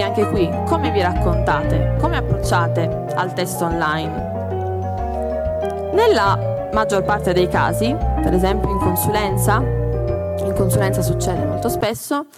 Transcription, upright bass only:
0, 0, Header, 1, 2, 480
1, 0, Start_track
1, 0, Tempo, 318640
1, 1033, Time_signature, 4, 2, 24, 8
1, 17788, End_track
2, 0, Start_track
2, 0, Title_t, "Upright bass"
2, 0, Program_c, 0, 32
2, 0, Note_on_c, 0, 43, 103
2, 499, Note_off_c, 0, 43, 0
2, 545, Note_on_c, 0, 41, 103
2, 1661, Note_off_c, 0, 41, 0
2, 1739, Note_on_c, 0, 34, 106
2, 2189, Note_off_c, 0, 34, 0
2, 2231, Note_on_c, 0, 32, 78
2, 2453, Note_off_c, 0, 32, 0
2, 2462, Note_on_c, 0, 34, 103
2, 3579, Note_off_c, 0, 34, 0
2, 3661, Note_on_c, 0, 46, 92
2, 4333, Note_off_c, 0, 46, 0
2, 4384, Note_on_c, 0, 47, 89
2, 5502, Note_off_c, 0, 47, 0
2, 5577, Note_on_c, 0, 40, 88
2, 6252, Note_off_c, 0, 40, 0
2, 6292, Note_on_c, 0, 42, 91
2, 7416, Note_off_c, 0, 42, 0
2, 7493, Note_on_c, 0, 37, 87
2, 8170, Note_off_c, 0, 37, 0
2, 8209, Note_on_c, 0, 40, 87
2, 9335, Note_off_c, 0, 40, 0
2, 9410, Note_on_c, 0, 33, 91
2, 9866, Note_off_c, 0, 33, 0
2, 9892, Note_on_c, 0, 37, 64
2, 10124, Note_off_c, 0, 37, 0
2, 10137, Note_on_c, 0, 38, 89
2, 11260, Note_off_c, 0, 38, 0
2, 11337, Note_on_c, 0, 33, 89
2, 12014, Note_off_c, 0, 33, 0
2, 12065, Note_on_c, 0, 35, 95
2, 13185, Note_off_c, 0, 35, 0
2, 13261, Note_on_c, 0, 42, 88
2, 13713, Note_off_c, 0, 42, 0
2, 13748, Note_on_c, 0, 35, 70
2, 13971, Note_off_c, 0, 35, 0
2, 13980, Note_on_c, 0, 34, 96
2, 15103, Note_off_c, 0, 34, 0
2, 15184, Note_on_c, 0, 41, 91
2, 15858, Note_off_c, 0, 41, 0
2, 15906, Note_on_c, 0, 34, 100
2, 17027, Note_off_c, 0, 34, 0
2, 17109, Note_on_c, 0, 31, 90
2, 17559, Note_off_c, 0, 31, 0
2, 17593, Note_on_c, 0, 35, 64
2, 17788, Note_off_c, 0, 35, 0
2, 17788, End_track
0, 0, End_of_file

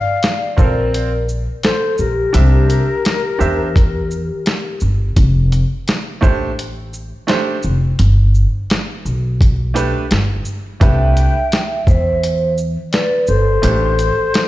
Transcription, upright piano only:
0, 0, Header, 1, 2, 480
1, 0, Start_track
1, 0, Key_signature, -2, "minor"
1, 0, Tempo, 705882
1, 1591, Time_signature, 4, 2, 24, 8
1, 9846, End_track
2, 0, Start_track
2, 0, Title_t, "Upright piano"
2, 0, Program_c, 0, 0
2, 385, Note_on_c, 0, 60, 70
2, 389, Note_on_c, 0, 65, 64
2, 392, Note_on_c, 0, 69, 45
2, 397, Note_on_c, 0, 72, 72
2, 436, Note_on_c, 0, 70, 56
2, 446, Note_off_c, 0, 69, 0
2, 746, Note_off_c, 0, 60, 0
2, 748, Note_off_c, 0, 65, 0
2, 752, Note_off_c, 0, 72, 0
2, 772, Note_off_c, 0, 70, 0
2, 1582, Note_on_c, 0, 62, 64
2, 1585, Note_on_c, 0, 67, 58
2, 1591, Note_on_c, 0, 72, 52
2, 1594, Note_on_c, 0, 76, 69
2, 1944, Note_off_c, 0, 62, 0
2, 1946, Note_off_c, 0, 67, 0
2, 1949, Note_off_c, 0, 72, 0
2, 1951, Note_off_c, 0, 76, 0
2, 2302, Note_on_c, 0, 62, 73
2, 2306, Note_on_c, 0, 67, 60
2, 2310, Note_on_c, 0, 72, 65
2, 2315, Note_on_c, 0, 76, 77
2, 2491, Note_off_c, 0, 62, 0
2, 2493, Note_off_c, 0, 67, 0
2, 2495, Note_off_c, 0, 72, 0
2, 2497, Note_off_c, 0, 76, 0
2, 4222, Note_on_c, 0, 57, 84
2, 4226, Note_on_c, 0, 62, 76
2, 4232, Note_on_c, 0, 67, 76
2, 4235, Note_on_c, 0, 72, 97
2, 4411, Note_off_c, 0, 57, 0
2, 4413, Note_off_c, 0, 62, 0
2, 4416, Note_off_c, 0, 67, 0
2, 4418, Note_off_c, 0, 72, 0
2, 4944, Note_on_c, 0, 57, 77
2, 4947, Note_on_c, 0, 62, 79
2, 4953, Note_on_c, 0, 67, 74
2, 4956, Note_on_c, 0, 72, 97
2, 5132, Note_off_c, 0, 57, 0
2, 5134, Note_off_c, 0, 62, 0
2, 5136, Note_off_c, 0, 67, 0
2, 5138, Note_off_c, 0, 72, 0
2, 6624, Note_on_c, 0, 57, 78
2, 6629, Note_on_c, 0, 62, 69
2, 6632, Note_on_c, 0, 67, 71
2, 6636, Note_on_c, 0, 71, 83
2, 6812, Note_off_c, 0, 57, 0
2, 6814, Note_off_c, 0, 62, 0
2, 6816, Note_off_c, 0, 67, 0
2, 6818, Note_off_c, 0, 71, 0
2, 7344, Note_on_c, 0, 57, 70
2, 7348, Note_on_c, 0, 62, 65
2, 7353, Note_on_c, 0, 67, 64
2, 7355, Note_on_c, 0, 71, 78
2, 7706, Note_off_c, 0, 57, 0
2, 7708, Note_off_c, 0, 62, 0
2, 7710, Note_off_c, 0, 67, 0
2, 7711, Note_off_c, 0, 71, 0
2, 9261, Note_on_c, 0, 57, 67
2, 9266, Note_on_c, 0, 62, 57
2, 9272, Note_on_c, 0, 67, 62
2, 9274, Note_on_c, 0, 72, 71
2, 9451, Note_off_c, 0, 57, 0
2, 9453, Note_off_c, 0, 62, 0
2, 9456, Note_off_c, 0, 67, 0
2, 9457, Note_off_c, 0, 72, 0
2, 9846, End_track
0, 0, End_of_file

